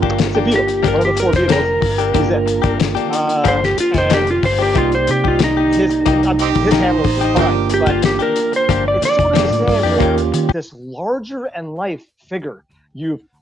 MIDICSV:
0, 0, Header, 1, 9, 480
1, 0, Start_track
1, 0, Key_signature, -2, "minor"
1, 0, Tempo, 653595
1, 1578, Time_signature, 4, 2, 24, 8
1, 7732, End_track
2, 0, Start_track
2, 0, Title_t, "Electric slide guitar"
2, 0, Program_c, 0, 29
2, 408, Note_on_c, 0, 67, 74
2, 626, Note_off_c, 0, 67, 0
2, 644, Note_on_c, 0, 70, 73
2, 750, Note_off_c, 0, 70, 0
2, 770, Note_on_c, 0, 67, 69
2, 870, Note_off_c, 0, 67, 0
2, 880, Note_on_c, 0, 70, 76
2, 988, Note_off_c, 0, 70, 0
2, 998, Note_on_c, 0, 72, 74
2, 1104, Note_off_c, 0, 72, 0
2, 1116, Note_on_c, 0, 70, 81
2, 2038, Note_off_c, 0, 70, 0
2, 2557, Note_on_c, 0, 72, 84
2, 2667, Note_off_c, 0, 72, 0
2, 2677, Note_on_c, 0, 67, 67
2, 2783, Note_off_c, 0, 67, 0
2, 2793, Note_on_c, 0, 65, 75
2, 2904, Note_off_c, 0, 65, 0
2, 2922, Note_on_c, 0, 72, 70
2, 3026, Note_off_c, 0, 72, 0
2, 3039, Note_on_c, 0, 67, 81
2, 3147, Note_off_c, 0, 67, 0
2, 3162, Note_on_c, 0, 65, 68
2, 3265, Note_off_c, 0, 65, 0
2, 3271, Note_on_c, 0, 72, 74
2, 3383, Note_off_c, 0, 72, 0
2, 3395, Note_on_c, 0, 67, 73
2, 3502, Note_off_c, 0, 67, 0
2, 3509, Note_on_c, 0, 65, 87
2, 3622, Note_off_c, 0, 65, 0
2, 3633, Note_on_c, 0, 72, 79
2, 3741, Note_off_c, 0, 72, 0
2, 3751, Note_on_c, 0, 67, 82
2, 3863, Note_off_c, 0, 67, 0
2, 3876, Note_on_c, 0, 65, 70
2, 3982, Note_off_c, 0, 65, 0
2, 3995, Note_on_c, 0, 63, 90
2, 5396, Note_off_c, 0, 63, 0
2, 5682, Note_on_c, 0, 67, 83
2, 5789, Note_off_c, 0, 67, 0
2, 5800, Note_on_c, 0, 65, 79
2, 5904, Note_off_c, 0, 65, 0
2, 5914, Note_on_c, 0, 67, 81
2, 6024, Note_off_c, 0, 67, 0
2, 6039, Note_on_c, 0, 70, 90
2, 6262, Note_off_c, 0, 70, 0
2, 6288, Note_on_c, 0, 72, 74
2, 6507, Note_off_c, 0, 72, 0
2, 6521, Note_on_c, 0, 74, 76
2, 6624, Note_off_c, 0, 74, 0
2, 6648, Note_on_c, 0, 74, 82
2, 7331, Note_off_c, 0, 74, 0
2, 7732, End_track
3, 0, Start_track
3, 0, Title_t, "Harmonica"
3, 0, Program_c, 1, 22
3, 4710, Note_on_c, 1, 60, 68
3, 4710, Note_on_c, 1, 63, 68
3, 4710, Note_on_c, 1, 67, 98
3, 4766, Note_off_c, 1, 60, 0
3, 4775, Note_off_c, 1, 63, 0
3, 4946, Note_on_c, 1, 70, 80
3, 4957, Note_off_c, 1, 67, 0
3, 5066, Note_on_c, 1, 72, 75
3, 5077, Note_off_c, 1, 70, 0
3, 5410, Note_off_c, 1, 72, 0
3, 5431, Note_on_c, 1, 60, 60
3, 5431, Note_on_c, 1, 63, 60
3, 5431, Note_on_c, 1, 67, 85
3, 5479, Note_off_c, 1, 60, 0
3, 5482, Note_off_c, 1, 63, 0
3, 5657, Note_off_c, 1, 67, 0
3, 7732, End_track
4, 0, Start_track
4, 0, Title_t, "Tine electric piano"
4, 0, Program_c, 2, 4
4, 0, Note_on_c, 2, 58, 68
4, 0, Note_on_c, 2, 62, 59
4, 0, Note_on_c, 2, 65, 67
4, 0, Note_on_c, 2, 70, 81
4, 1543, Note_off_c, 2, 58, 0
4, 1546, Note_off_c, 2, 62, 0
4, 1546, Note_off_c, 2, 65, 0
4, 1547, Note_off_c, 2, 70, 0
4, 1574, Note_on_c, 2, 58, 59
4, 1577, Note_on_c, 2, 62, 54
4, 1578, Note_on_c, 2, 65, 57
4, 1584, Note_on_c, 2, 70, 64
4, 3466, Note_off_c, 2, 58, 0
4, 3468, Note_off_c, 2, 62, 0
4, 3468, Note_off_c, 2, 65, 0
4, 3471, Note_off_c, 2, 70, 0
4, 3490, Note_on_c, 2, 58, 58
4, 3492, Note_on_c, 2, 74, 55
4, 3494, Note_on_c, 2, 63, 53
4, 3498, Note_on_c, 2, 67, 62
4, 5384, Note_off_c, 2, 58, 0
4, 5385, Note_off_c, 2, 74, 0
4, 5386, Note_off_c, 2, 63, 0
4, 5388, Note_off_c, 2, 67, 0
4, 5405, Note_on_c, 2, 58, 72
4, 5407, Note_on_c, 2, 62, 65
4, 5409, Note_on_c, 2, 65, 62
4, 5411, Note_on_c, 2, 70, 79
4, 6822, Note_off_c, 2, 58, 0
4, 6823, Note_off_c, 2, 62, 0
4, 6824, Note_off_c, 2, 65, 0
4, 6825, Note_off_c, 2, 70, 0
4, 6850, Note_on_c, 2, 58, 44
4, 6850, Note_on_c, 2, 65, 43
4, 6853, Note_on_c, 2, 62, 42
4, 6853, Note_on_c, 2, 69, 52
4, 7320, Note_off_c, 2, 58, 0
4, 7323, Note_off_c, 2, 65, 0
4, 7328, Note_on_c, 2, 61, 66
4, 7329, Note_on_c, 2, 58, 68
4, 7332, Note_on_c, 2, 65, 60
4, 7333, Note_on_c, 2, 67, 76
4, 7334, Note_off_c, 2, 62, 0
4, 7335, Note_off_c, 2, 69, 0
4, 7732, Note_off_c, 2, 58, 0
4, 7732, Note_off_c, 2, 61, 0
4, 7732, Note_off_c, 2, 65, 0
4, 7732, Note_off_c, 2, 67, 0
4, 7732, End_track
5, 0, Start_track
5, 0, Title_t, "Clean electric guitar"
5, 0, Program_c, 3, 27
5, 18, Note_on_c, 3, 67, 53
5, 33, Note_on_c, 3, 62, 52
5, 42, Note_on_c, 3, 58, 51
5, 134, Note_off_c, 3, 58, 0
5, 136, Note_off_c, 3, 62, 0
5, 137, Note_off_c, 3, 67, 0
5, 255, Note_on_c, 3, 67, 50
5, 267, Note_on_c, 3, 62, 48
5, 278, Note_on_c, 3, 58, 42
5, 400, Note_off_c, 3, 67, 0
5, 406, Note_off_c, 3, 62, 0
5, 412, Note_off_c, 3, 58, 0
5, 607, Note_on_c, 3, 53, 72
5, 612, Note_on_c, 3, 58, 74
5, 616, Note_on_c, 3, 62, 76
5, 621, Note_on_c, 3, 67, 89
5, 730, Note_off_c, 3, 67, 0
5, 735, Note_off_c, 3, 53, 0
5, 736, Note_off_c, 3, 62, 0
5, 737, Note_off_c, 3, 58, 0
5, 1086, Note_on_c, 3, 53, 51
5, 1098, Note_on_c, 3, 58, 61
5, 1103, Note_on_c, 3, 62, 64
5, 1110, Note_on_c, 3, 67, 68
5, 1200, Note_off_c, 3, 67, 0
5, 1208, Note_off_c, 3, 62, 0
5, 1214, Note_off_c, 3, 53, 0
5, 1214, Note_off_c, 3, 58, 0
5, 1457, Note_on_c, 3, 67, 53
5, 1467, Note_on_c, 3, 62, 43
5, 1478, Note_on_c, 3, 58, 39
5, 1563, Note_off_c, 3, 58, 0
5, 1569, Note_on_c, 3, 53, 69
5, 1570, Note_off_c, 3, 62, 0
5, 1571, Note_off_c, 3, 67, 0
5, 1572, Note_on_c, 3, 58, 71
5, 1579, Note_on_c, 3, 62, 73
5, 1580, Note_on_c, 3, 67, 82
5, 1686, Note_off_c, 3, 67, 0
5, 1693, Note_off_c, 3, 62, 0
5, 1694, Note_off_c, 3, 58, 0
5, 1696, Note_off_c, 3, 53, 0
5, 1923, Note_on_c, 3, 67, 58
5, 1935, Note_on_c, 3, 62, 54
5, 1947, Note_on_c, 3, 58, 50
5, 2037, Note_off_c, 3, 58, 0
5, 2043, Note_off_c, 3, 62, 0
5, 2047, Note_off_c, 3, 67, 0
5, 2166, Note_on_c, 3, 67, 57
5, 2177, Note_on_c, 3, 62, 48
5, 2186, Note_on_c, 3, 58, 47
5, 2315, Note_off_c, 3, 67, 0
5, 2321, Note_off_c, 3, 62, 0
5, 2325, Note_off_c, 3, 58, 0
5, 2526, Note_on_c, 3, 53, 75
5, 2528, Note_on_c, 3, 58, 70
5, 2536, Note_on_c, 3, 62, 82
5, 2540, Note_on_c, 3, 67, 89
5, 2640, Note_off_c, 3, 67, 0
5, 2650, Note_off_c, 3, 62, 0
5, 2654, Note_off_c, 3, 53, 0
5, 2654, Note_off_c, 3, 58, 0
5, 3007, Note_on_c, 3, 53, 59
5, 3018, Note_on_c, 3, 58, 66
5, 3023, Note_on_c, 3, 62, 62
5, 3033, Note_on_c, 3, 67, 66
5, 3129, Note_off_c, 3, 67, 0
5, 3134, Note_off_c, 3, 53, 0
5, 3136, Note_off_c, 3, 62, 0
5, 3140, Note_off_c, 3, 58, 0
5, 3368, Note_on_c, 3, 67, 52
5, 3381, Note_on_c, 3, 62, 47
5, 3389, Note_on_c, 3, 58, 45
5, 3475, Note_off_c, 3, 58, 0
5, 3483, Note_on_c, 3, 58, 70
5, 3489, Note_off_c, 3, 67, 0
5, 3491, Note_off_c, 3, 62, 0
5, 3494, Note_on_c, 3, 63, 69
5, 3497, Note_on_c, 3, 67, 83
5, 3599, Note_off_c, 3, 67, 0
5, 3611, Note_off_c, 3, 63, 0
5, 3613, Note_off_c, 3, 58, 0
5, 3849, Note_on_c, 3, 67, 57
5, 3869, Note_on_c, 3, 63, 43
5, 3972, Note_off_c, 3, 63, 0
5, 3972, Note_off_c, 3, 67, 0
5, 4090, Note_on_c, 3, 67, 54
5, 4113, Note_on_c, 3, 63, 39
5, 4237, Note_off_c, 3, 67, 0
5, 4248, Note_off_c, 3, 63, 0
5, 4447, Note_on_c, 3, 58, 70
5, 4456, Note_on_c, 3, 63, 80
5, 4464, Note_on_c, 3, 67, 83
5, 4565, Note_off_c, 3, 67, 0
5, 4575, Note_off_c, 3, 58, 0
5, 4575, Note_off_c, 3, 63, 0
5, 4931, Note_on_c, 3, 58, 64
5, 4941, Note_on_c, 3, 63, 72
5, 4952, Note_on_c, 3, 67, 71
5, 5045, Note_off_c, 3, 67, 0
5, 5056, Note_off_c, 3, 58, 0
5, 5056, Note_off_c, 3, 63, 0
5, 5295, Note_on_c, 3, 67, 58
5, 5318, Note_on_c, 3, 63, 48
5, 5414, Note_on_c, 3, 53, 83
5, 5415, Note_off_c, 3, 67, 0
5, 5420, Note_on_c, 3, 58, 79
5, 5422, Note_off_c, 3, 63, 0
5, 5425, Note_on_c, 3, 62, 81
5, 5428, Note_on_c, 3, 67, 82
5, 5529, Note_off_c, 3, 67, 0
5, 5537, Note_off_c, 3, 62, 0
5, 5538, Note_off_c, 3, 53, 0
5, 5541, Note_off_c, 3, 58, 0
5, 5779, Note_on_c, 3, 67, 54
5, 5789, Note_on_c, 3, 62, 48
5, 5798, Note_on_c, 3, 58, 41
5, 5887, Note_off_c, 3, 58, 0
5, 5893, Note_off_c, 3, 62, 0
5, 5897, Note_off_c, 3, 67, 0
5, 6015, Note_on_c, 3, 67, 53
5, 6028, Note_on_c, 3, 62, 50
5, 6039, Note_on_c, 3, 58, 40
5, 6159, Note_off_c, 3, 67, 0
5, 6166, Note_off_c, 3, 62, 0
5, 6171, Note_off_c, 3, 58, 0
5, 6380, Note_on_c, 3, 53, 77
5, 6385, Note_on_c, 3, 58, 87
5, 6390, Note_on_c, 3, 62, 80
5, 6395, Note_on_c, 3, 67, 78
5, 6492, Note_off_c, 3, 67, 0
5, 6496, Note_off_c, 3, 62, 0
5, 6501, Note_off_c, 3, 53, 0
5, 6501, Note_off_c, 3, 58, 0
5, 6856, Note_on_c, 3, 53, 61
5, 6866, Note_on_c, 3, 58, 59
5, 6871, Note_on_c, 3, 62, 59
5, 6882, Note_on_c, 3, 67, 65
5, 6979, Note_off_c, 3, 53, 0
5, 6979, Note_off_c, 3, 67, 0
5, 6984, Note_off_c, 3, 58, 0
5, 6986, Note_off_c, 3, 62, 0
5, 7222, Note_on_c, 3, 67, 55
5, 7238, Note_on_c, 3, 62, 51
5, 7245, Note_on_c, 3, 58, 45
5, 7333, Note_off_c, 3, 58, 0
5, 7338, Note_off_c, 3, 67, 0
5, 7342, Note_on_c, 3, 58, 81
5, 7346, Note_off_c, 3, 62, 0
5, 7354, Note_on_c, 3, 61, 78
5, 7362, Note_on_c, 3, 67, 88
5, 7455, Note_off_c, 3, 67, 0
5, 7462, Note_off_c, 3, 58, 0
5, 7468, Note_off_c, 3, 61, 0
5, 7703, Note_on_c, 3, 67, 54
5, 7732, Note_off_c, 3, 67, 0
5, 7732, End_track
6, 0, Start_track
6, 0, Title_t, "Fingered electric bass"
6, 0, Program_c, 4, 33
6, 24, Note_on_c, 4, 31, 77
6, 590, Note_off_c, 4, 31, 0
6, 624, Note_on_c, 4, 31, 90
6, 964, Note_off_c, 4, 31, 0
6, 980, Note_on_c, 4, 29, 78
6, 1318, Note_off_c, 4, 29, 0
6, 1342, Note_on_c, 4, 31, 81
6, 1567, Note_off_c, 4, 31, 0
6, 1578, Note_on_c, 4, 31, 106
6, 1921, Note_off_c, 4, 31, 0
6, 1937, Note_on_c, 4, 31, 90
6, 2166, Note_off_c, 4, 31, 0
6, 2535, Note_on_c, 4, 31, 91
6, 2763, Note_off_c, 4, 31, 0
6, 2898, Note_on_c, 4, 29, 94
6, 3237, Note_off_c, 4, 29, 0
6, 3259, Note_on_c, 4, 31, 83
6, 3485, Note_off_c, 4, 31, 0
6, 3494, Note_on_c, 4, 36, 97
6, 3723, Note_off_c, 4, 36, 0
6, 3738, Note_on_c, 4, 48, 84
6, 3851, Note_off_c, 4, 48, 0
6, 3856, Note_on_c, 4, 36, 84
6, 4426, Note_off_c, 4, 36, 0
6, 4456, Note_on_c, 4, 36, 95
6, 4799, Note_off_c, 4, 36, 0
6, 4820, Note_on_c, 4, 34, 84
6, 5158, Note_off_c, 4, 34, 0
6, 5176, Note_on_c, 4, 33, 83
6, 5404, Note_off_c, 4, 33, 0
6, 5417, Note_on_c, 4, 31, 96
6, 5760, Note_off_c, 4, 31, 0
6, 5779, Note_on_c, 4, 31, 90
6, 6006, Note_off_c, 4, 31, 0
6, 6382, Note_on_c, 4, 31, 91
6, 6606, Note_off_c, 4, 31, 0
6, 6745, Note_on_c, 4, 29, 88
6, 6969, Note_off_c, 4, 29, 0
6, 6980, Note_on_c, 4, 45, 82
6, 7085, Note_off_c, 4, 45, 0
6, 7105, Note_on_c, 4, 43, 77
6, 7211, Note_off_c, 4, 43, 0
6, 7224, Note_on_c, 4, 41, 74
6, 7327, Note_off_c, 4, 41, 0
6, 7348, Note_on_c, 4, 39, 97
6, 7570, Note_off_c, 4, 39, 0
6, 7592, Note_on_c, 4, 51, 89
6, 7700, Note_off_c, 4, 51, 0
6, 7708, Note_on_c, 4, 39, 74
6, 7732, Note_off_c, 4, 39, 0
6, 7732, End_track
7, 0, Start_track
7, 0, Title_t, "Muted clean electric guitar strokes"
7, 139, Note_on_c, 9, 29, 47
7, 213, Note_off_c, 9, 29, 0
7, 495, Note_on_c, 9, 29, 38
7, 568, Note_off_c, 9, 29, 0
7, 739, Note_on_c, 9, 29, 40
7, 813, Note_off_c, 9, 29, 0
7, 851, Note_on_c, 9, 29, 36
7, 925, Note_off_c, 9, 29, 0
7, 1209, Note_on_c, 9, 29, 45
7, 1282, Note_off_c, 9, 29, 0
7, 1329, Note_on_c, 9, 29, 35
7, 1402, Note_off_c, 9, 29, 0
7, 1694, Note_on_c, 9, 29, 47
7, 1768, Note_off_c, 9, 29, 0
7, 1806, Note_on_c, 9, 29, 40
7, 1880, Note_off_c, 9, 29, 0
7, 2044, Note_on_c, 9, 29, 43
7, 2117, Note_off_c, 9, 29, 0
7, 2405, Note_on_c, 9, 29, 41
7, 2478, Note_off_c, 9, 29, 0
7, 2649, Note_on_c, 9, 29, 42
7, 2722, Note_off_c, 9, 29, 0
7, 2769, Note_on_c, 9, 29, 38
7, 2842, Note_off_c, 9, 29, 0
7, 3137, Note_on_c, 9, 29, 40
7, 3211, Note_off_c, 9, 29, 0
7, 3254, Note_on_c, 9, 29, 39
7, 3327, Note_off_c, 9, 29, 0
7, 3608, Note_on_c, 9, 29, 43
7, 3682, Note_off_c, 9, 29, 0
7, 3729, Note_on_c, 9, 29, 37
7, 3803, Note_off_c, 9, 29, 0
7, 3972, Note_on_c, 9, 29, 38
7, 4046, Note_off_c, 9, 29, 0
7, 4330, Note_on_c, 9, 29, 37
7, 4403, Note_off_c, 9, 29, 0
7, 4574, Note_on_c, 9, 29, 45
7, 4647, Note_off_c, 9, 29, 0
7, 4692, Note_on_c, 9, 29, 39
7, 4765, Note_off_c, 9, 29, 0
7, 5054, Note_on_c, 9, 29, 46
7, 5127, Note_off_c, 9, 29, 0
7, 5170, Note_on_c, 9, 29, 45
7, 5243, Note_off_c, 9, 29, 0
7, 5538, Note_on_c, 9, 29, 40
7, 5611, Note_off_c, 9, 29, 0
7, 5653, Note_on_c, 9, 29, 38
7, 5726, Note_off_c, 9, 29, 0
7, 5895, Note_on_c, 9, 29, 37
7, 5968, Note_off_c, 9, 29, 0
7, 6258, Note_on_c, 9, 29, 41
7, 6332, Note_off_c, 9, 29, 0
7, 6501, Note_on_c, 9, 29, 39
7, 6574, Note_off_c, 9, 29, 0
7, 6624, Note_on_c, 9, 29, 35
7, 6698, Note_off_c, 9, 29, 0
7, 6988, Note_on_c, 9, 29, 38
7, 7062, Note_off_c, 9, 29, 0
7, 7110, Note_on_c, 9, 29, 42
7, 7183, Note_off_c, 9, 29, 0
7, 7464, Note_on_c, 9, 29, 48
7, 7537, Note_off_c, 9, 29, 0
7, 7581, Note_on_c, 9, 29, 43
7, 7654, Note_off_c, 9, 29, 0
7, 7732, End_track
8, 0, Start_track
8, 0, Title_t, "Muted fingered electric bass strokes"
8, 6622, Note_on_c, 9, 29, 38
8, 6696, Note_off_c, 9, 29, 0
8, 7732, End_track
9, 0, Start_track
9, 0, Title_t, "Drums"
9, 22, Note_on_c, 9, 36, 82
9, 95, Note_off_c, 9, 36, 0
9, 136, Note_on_c, 9, 42, 71
9, 146, Note_on_c, 9, 38, 96
9, 209, Note_off_c, 9, 42, 0
9, 219, Note_off_c, 9, 38, 0
9, 379, Note_on_c, 9, 42, 56
9, 452, Note_off_c, 9, 42, 0
9, 501, Note_on_c, 9, 42, 35
9, 574, Note_off_c, 9, 42, 0
9, 619, Note_on_c, 9, 42, 72
9, 620, Note_on_c, 9, 36, 84
9, 693, Note_off_c, 9, 36, 0
9, 693, Note_off_c, 9, 42, 0
9, 743, Note_on_c, 9, 42, 35
9, 816, Note_off_c, 9, 42, 0
9, 857, Note_on_c, 9, 42, 61
9, 930, Note_off_c, 9, 42, 0
9, 975, Note_on_c, 9, 42, 34
9, 980, Note_on_c, 9, 36, 80
9, 984, Note_on_c, 9, 38, 33
9, 1048, Note_off_c, 9, 42, 0
9, 1053, Note_off_c, 9, 36, 0
9, 1058, Note_off_c, 9, 38, 0
9, 1093, Note_on_c, 9, 42, 84
9, 1103, Note_on_c, 9, 38, 110
9, 1167, Note_off_c, 9, 42, 0
9, 1176, Note_off_c, 9, 38, 0
9, 1338, Note_on_c, 9, 36, 76
9, 1338, Note_on_c, 9, 46, 73
9, 1412, Note_off_c, 9, 36, 0
9, 1412, Note_off_c, 9, 46, 0
9, 1461, Note_on_c, 9, 42, 37
9, 1534, Note_off_c, 9, 42, 0
9, 1574, Note_on_c, 9, 42, 78
9, 1577, Note_on_c, 9, 36, 107
9, 1648, Note_off_c, 9, 42, 0
9, 1650, Note_off_c, 9, 36, 0
9, 1818, Note_on_c, 9, 42, 58
9, 1891, Note_off_c, 9, 42, 0
9, 1934, Note_on_c, 9, 42, 40
9, 1938, Note_on_c, 9, 36, 84
9, 2008, Note_off_c, 9, 42, 0
9, 2011, Note_off_c, 9, 36, 0
9, 2054, Note_on_c, 9, 42, 80
9, 2063, Note_on_c, 9, 38, 103
9, 2127, Note_off_c, 9, 42, 0
9, 2137, Note_off_c, 9, 38, 0
9, 2177, Note_on_c, 9, 42, 38
9, 2251, Note_off_c, 9, 42, 0
9, 2298, Note_on_c, 9, 42, 60
9, 2371, Note_off_c, 9, 42, 0
9, 2418, Note_on_c, 9, 42, 38
9, 2491, Note_off_c, 9, 42, 0
9, 2532, Note_on_c, 9, 42, 79
9, 2535, Note_on_c, 9, 36, 84
9, 2605, Note_off_c, 9, 42, 0
9, 2609, Note_off_c, 9, 36, 0
9, 2669, Note_on_c, 9, 38, 33
9, 2743, Note_off_c, 9, 38, 0
9, 2775, Note_on_c, 9, 42, 68
9, 2848, Note_off_c, 9, 42, 0
9, 2893, Note_on_c, 9, 42, 36
9, 2897, Note_on_c, 9, 36, 79
9, 2903, Note_on_c, 9, 38, 30
9, 2966, Note_off_c, 9, 42, 0
9, 2970, Note_off_c, 9, 36, 0
9, 2976, Note_off_c, 9, 38, 0
9, 3011, Note_on_c, 9, 42, 82
9, 3020, Note_on_c, 9, 38, 110
9, 3084, Note_off_c, 9, 42, 0
9, 3094, Note_off_c, 9, 38, 0
9, 3135, Note_on_c, 9, 42, 39
9, 3208, Note_off_c, 9, 42, 0
9, 3254, Note_on_c, 9, 46, 77
9, 3255, Note_on_c, 9, 36, 77
9, 3327, Note_off_c, 9, 46, 0
9, 3328, Note_off_c, 9, 36, 0
9, 3489, Note_on_c, 9, 42, 77
9, 3494, Note_on_c, 9, 36, 103
9, 3563, Note_off_c, 9, 42, 0
9, 3567, Note_off_c, 9, 36, 0
9, 3612, Note_on_c, 9, 42, 37
9, 3686, Note_off_c, 9, 42, 0
9, 3726, Note_on_c, 9, 42, 57
9, 3799, Note_off_c, 9, 42, 0
9, 3854, Note_on_c, 9, 36, 80
9, 3928, Note_off_c, 9, 36, 0
9, 3959, Note_on_c, 9, 42, 75
9, 3968, Note_on_c, 9, 38, 106
9, 4032, Note_off_c, 9, 42, 0
9, 4042, Note_off_c, 9, 38, 0
9, 4205, Note_on_c, 9, 42, 60
9, 4279, Note_off_c, 9, 42, 0
9, 4335, Note_on_c, 9, 42, 36
9, 4408, Note_off_c, 9, 42, 0
9, 4449, Note_on_c, 9, 42, 77
9, 4454, Note_on_c, 9, 36, 81
9, 4522, Note_off_c, 9, 42, 0
9, 4527, Note_off_c, 9, 36, 0
9, 4576, Note_on_c, 9, 42, 37
9, 4649, Note_off_c, 9, 42, 0
9, 4693, Note_on_c, 9, 42, 59
9, 4767, Note_off_c, 9, 42, 0
9, 4810, Note_on_c, 9, 42, 35
9, 4816, Note_on_c, 9, 36, 79
9, 4883, Note_off_c, 9, 42, 0
9, 4890, Note_off_c, 9, 36, 0
9, 4927, Note_on_c, 9, 42, 81
9, 4937, Note_on_c, 9, 38, 110
9, 5001, Note_off_c, 9, 42, 0
9, 5010, Note_off_c, 9, 38, 0
9, 5171, Note_on_c, 9, 46, 71
9, 5175, Note_on_c, 9, 36, 78
9, 5245, Note_off_c, 9, 46, 0
9, 5249, Note_off_c, 9, 36, 0
9, 5293, Note_on_c, 9, 42, 38
9, 5366, Note_off_c, 9, 42, 0
9, 5406, Note_on_c, 9, 42, 74
9, 5414, Note_on_c, 9, 36, 104
9, 5480, Note_off_c, 9, 42, 0
9, 5487, Note_off_c, 9, 36, 0
9, 5651, Note_on_c, 9, 42, 61
9, 5725, Note_off_c, 9, 42, 0
9, 5774, Note_on_c, 9, 42, 39
9, 5779, Note_on_c, 9, 36, 82
9, 5847, Note_off_c, 9, 42, 0
9, 5852, Note_off_c, 9, 36, 0
9, 5893, Note_on_c, 9, 42, 82
9, 5903, Note_on_c, 9, 38, 102
9, 5966, Note_off_c, 9, 42, 0
9, 5976, Note_off_c, 9, 38, 0
9, 6020, Note_on_c, 9, 42, 37
9, 6093, Note_off_c, 9, 42, 0
9, 6138, Note_on_c, 9, 42, 66
9, 6211, Note_off_c, 9, 42, 0
9, 6265, Note_on_c, 9, 42, 37
9, 6339, Note_off_c, 9, 42, 0
9, 6382, Note_on_c, 9, 36, 84
9, 6382, Note_on_c, 9, 42, 79
9, 6455, Note_off_c, 9, 36, 0
9, 6456, Note_off_c, 9, 42, 0
9, 6627, Note_on_c, 9, 42, 66
9, 6636, Note_on_c, 9, 38, 35
9, 6700, Note_off_c, 9, 42, 0
9, 6710, Note_off_c, 9, 38, 0
9, 6748, Note_on_c, 9, 36, 81
9, 6753, Note_on_c, 9, 42, 40
9, 6821, Note_off_c, 9, 36, 0
9, 6827, Note_off_c, 9, 42, 0
9, 6868, Note_on_c, 9, 42, 85
9, 6878, Note_on_c, 9, 38, 116
9, 6942, Note_off_c, 9, 42, 0
9, 6951, Note_off_c, 9, 38, 0
9, 6994, Note_on_c, 9, 42, 40
9, 7068, Note_off_c, 9, 42, 0
9, 7106, Note_on_c, 9, 36, 75
9, 7113, Note_on_c, 9, 46, 73
9, 7179, Note_off_c, 9, 36, 0
9, 7186, Note_off_c, 9, 46, 0
9, 7347, Note_on_c, 9, 36, 100
9, 7349, Note_on_c, 9, 42, 79
9, 7421, Note_off_c, 9, 36, 0
9, 7423, Note_off_c, 9, 42, 0
9, 7474, Note_on_c, 9, 42, 39
9, 7547, Note_off_c, 9, 42, 0
9, 7592, Note_on_c, 9, 42, 62
9, 7665, Note_off_c, 9, 42, 0
9, 7707, Note_on_c, 9, 36, 85
9, 7732, Note_off_c, 9, 36, 0
9, 7732, End_track
0, 0, End_of_file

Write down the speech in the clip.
It's a Beatle, one of the four Beatles. He's it. Uh, and his his handlers were fine, but it's sort of the same where this larger and life figure, you've